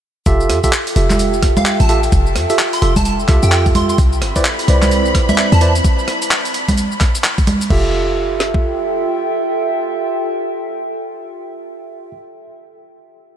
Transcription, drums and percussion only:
0.26 kick, closed hi-hat, shaker
0.41 shaker
0.50 cross-stick, closed hi-hat
0.64 kick, closed hi-hat, shaker
0.73 clap, shaker
0.87 closed hi-hat, shaker
0.96 closed hi-hat
1.10 clap, closed hi-hat, high conga, shaker
1.19 closed hi-hat, shaker
1.34 shaker
1.43 kick, cross-stick, closed hi-hat
1.57 closed hi-hat, high conga, shaker
1.66 clap, shaker
1.80 closed hi-hat, shaker
1.89 closed hi-hat
2.03 closed hi-hat, shaker
2.12 kick, closed hi-hat, shaker
2.27 shaker
2.36 cross-stick, closed hi-hat
2.50 closed hi-hat, shaker
2.59 clap, shaker
2.73 closed hi-hat, shaker
2.82 closed hi-hat
2.96 kick, closed hi-hat, high conga, shaker
3.05 closed hi-hat, shaker
3.20 shaker
3.29 kick, cross-stick, clap, closed hi-hat
3.43 closed hi-hat, shaker
3.52 clap, shaker
3.66 kick, closed hi-hat, shaker
3.75 closed hi-hat, high conga
3.89 closed hi-hat, shaker
3.98 kick, closed hi-hat, shaker
4.13 shaker
4.22 cross-stick, closed hi-hat
4.36 kick, closed hi-hat, shaker
4.45 clap, shaker
4.59 closed hi-hat, shaker
4.68 closed hi-hat
4.82 clap, closed hi-hat, high conga, shaker
4.91 closed hi-hat, shaker
5.06 shaker
5.15 kick, cross-stick, closed hi-hat
5.29 closed hi-hat, high conga, shaker
5.38 clap, shaker
5.52 closed hi-hat, shaker
5.61 closed hi-hat
5.75 closed hi-hat, shaker
5.85 kick, closed hi-hat, shaker
5.99 shaker
6.08 cross-stick, closed hi-hat
6.22 closed hi-hat, shaker
6.31 clap, shaker
6.45 closed hi-hat, shaker
6.54 closed hi-hat
6.68 kick, closed hi-hat, high conga, shaker
6.78 closed hi-hat, shaker
6.92 shaker
7.01 kick, cross-stick, clap, closed hi-hat
7.15 closed hi-hat, shaker
7.24 clap, shaker
7.38 kick, closed hi-hat, shaker
7.47 closed hi-hat, high conga
7.61 closed hi-hat, shaker
7.70 kick, crash
8.40 snare
8.54 kick

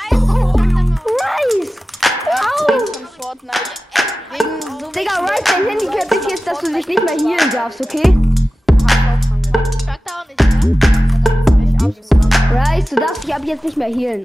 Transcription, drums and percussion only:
1.19 closed hi-hat
1.51 closed hi-hat
1.94 closed hi-hat
2.04 clap, closed hi-hat
2.37 closed hi-hat
2.58 closed hi-hat
2.69 cross-stick
2.79 closed hi-hat
2.86 closed hi-hat
2.94 closed hi-hat
3.22 closed hi-hat
3.54 clap
3.65 closed hi-hat
3.76 closed hi-hat
3.97 clap
4.08 closed hi-hat
4.40 cross-stick, closed hi-hat
4.62 closed hi-hat
4.94 closed hi-hat
5.37 closed hi-hat
5.47 clap, closed hi-hat
5.80 closed hi-hat
6.01 closed hi-hat
6.12 cross-stick
6.22 closed hi-hat
6.29 closed hi-hat
6.37 closed hi-hat
6.65 closed hi-hat
6.97 cross-stick
7.08 closed hi-hat
7.19 closed hi-hat
7.40 clap
7.51 closed hi-hat
7.83 closed hi-hat
7.90 closed hi-hat
7.97 closed hi-hat
8.04 kick, closed hi-hat
8.37 closed hi-hat
8.69 kick
8.80 closed hi-hat
8.90 clap, closed hi-hat
9.23 closed hi-hat
9.44 closed hi-hat
9.54 cross-stick
9.65 closed hi-hat
9.72 closed hi-hat
9.79 closed hi-hat
10.08 closed hi-hat
10.40 kick, clap
10.51 closed hi-hat
10.62 closed hi-hat
10.83 kick, clap
10.94 closed hi-hat
11.26 cross-stick, closed hi-hat
11.47 kick, closed hi-hat
11.80 closed hi-hat
12.11 kick
12.22 closed hi-hat
12.33 clap, closed hi-hat
12.65 closed hi-hat
12.87 closed hi-hat
12.97 cross-stick
13.08 closed hi-hat
13.15 closed hi-hat

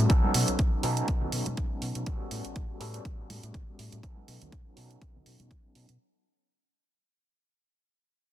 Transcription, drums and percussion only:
0.10 kick, closed hi-hat
0.24 high conga
0.34 open hi-hat, shaker
0.48 closed hi-hat, shaker
0.59 kick, closed hi-hat
0.83 open hi-hat
0.97 closed hi-hat
1.08 kick, closed hi-hat
1.21 low conga
1.32 open hi-hat, shaker
1.46 closed hi-hat, high conga, shaker
1.57 kick, closed hi-hat, shaker
1.82 open hi-hat
1.95 closed hi-hat
2.06 kick, closed hi-hat
2.31 open hi-hat
2.45 closed hi-hat
2.56 kick, closed hi-hat
2.81 open hi-hat
2.94 closed hi-hat
3.05 kick, closed hi-hat
3.30 open hi-hat, high conga, shaker
3.43 closed hi-hat, shaker
3.54 kick, closed hi-hat
3.79 open hi-hat
3.92 closed hi-hat
4.03 kick, closed hi-hat
4.17 high conga, shaker
4.28 open hi-hat, shaker
4.40 closed hi-hat, low conga, shaker
4.52 kick, closed hi-hat, shaker
4.77 open hi-hat
4.91 closed hi-hat
5.02 kick, closed hi-hat
5.14 low conga, shaker
5.26 open hi-hat, shaker
5.40 closed hi-hat, high conga, shaker
5.51 kick, closed hi-hat
5.75 open hi-hat, shaker
5.89 closed hi-hat

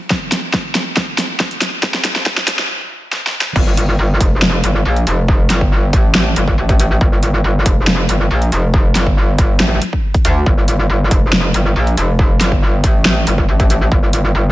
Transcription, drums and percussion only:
0.10 kick, snare
0.32 snare, closed hi-hat
0.54 kick, snare
0.75 snare, closed hi-hat
0.97 kick, snare
1.18 snare, closed hi-hat
1.40 kick, snare
1.51 closed hi-hat
1.61 snare, closed hi-hat
1.83 kick, snare
1.94 snare
2.05 snare, closed hi-hat
2.16 snare
2.26 kick, snare
2.37 snare
2.48 snare, closed hi-hat
2.59 snare
3.13 snare
3.27 snare
3.41 snare
3.56 kick, crash
3.77 closed hi-hat
4.21 kick, closed hi-hat
4.42 snare
4.64 closed hi-hat
4.96 closed hi-hat
5.07 closed hi-hat
5.28 kick
5.50 snare, closed hi-hat
5.61 kick
5.93 kick, closed hi-hat
6.15 snare
6.36 closed hi-hat
6.48 kick
6.69 kick, closed hi-hat
6.80 closed hi-hat
7.01 kick
7.23 closed hi-hat
7.66 kick, closed hi-hat
7.87 snare
8.09 closed hi-hat
8.42 closed hi-hat
8.52 closed hi-hat
8.74 kick
8.95 snare, closed hi-hat
9.07 kick
9.38 kick, closed hi-hat
9.60 snare
9.82 closed hi-hat
9.93 kick
10.14 kick, closed hi-hat
10.25 closed hi-hat
10.46 kick
10.68 closed hi-hat
11.11 kick, closed hi-hat
11.33 snare
11.54 closed hi-hat
11.87 closed hi-hat
11.97 closed hi-hat
12.19 kick
12.41 snare, closed hi-hat
12.52 kick
12.84 kick, closed hi-hat
13.05 snare
13.27 closed hi-hat
13.38 kick
13.60 kick, closed hi-hat
13.70 closed hi-hat
13.92 kick
14.13 closed hi-hat

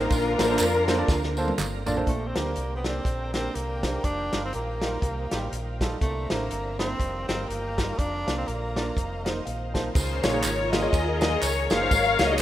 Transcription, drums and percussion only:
0.10 kick, ride bell, tambourine
0.39 snare, ride bell, tambourine
0.59 clap, ride bell, tambourine
0.88 snare, ride bell, tambourine
1.08 kick, snare, tambourine
1.23 snare
1.37 tambourine
1.48 high tom
1.58 clap, mid tom, tambourine
1.86 floor tom, tambourine
1.97 floor tom
2.07 kick, closed hi-hat
2.36 snare, closed hi-hat
2.56 closed hi-hat
2.84 snare, closed hi-hat
3.05 kick, closed hi-hat
3.34 snare, closed hi-hat
3.55 closed hi-hat
3.83 kick, snare, closed hi-hat
4.04 kick, closed hi-hat
4.33 snare, closed hi-hat
4.53 closed hi-hat
4.82 snare, closed hi-hat
5.02 kick, closed hi-hat
5.31 snare, closed hi-hat
5.53 closed hi-hat
5.81 kick, snare, closed hi-hat
6.01 kick, closed hi-hat
6.30 snare, closed hi-hat
6.51 closed hi-hat
6.79 snare, closed hi-hat
7.00 kick, closed hi-hat
7.29 snare, closed hi-hat
7.50 closed hi-hat
7.78 kick, snare, closed hi-hat
7.99 kick, closed hi-hat
8.28 snare, closed hi-hat
8.48 closed hi-hat
8.76 snare, closed hi-hat
8.97 kick, closed hi-hat
9.26 snare, closed hi-hat
9.47 closed hi-hat
9.75 kick, snare, closed hi-hat
9.95 kick, crash, tambourine
10.23 snare, ride bell, tambourine
10.44 clap, ride bell, tambourine
10.73 snare, ride bell, tambourine
10.93 kick, ride bell, tambourine
11.21 snare, ride bell, tambourine
11.43 clap, ride bell, tambourine
11.70 snare, ride bell, tambourine
11.91 kick, ride bell, tambourine
12.19 snare, ride bell, tambourine

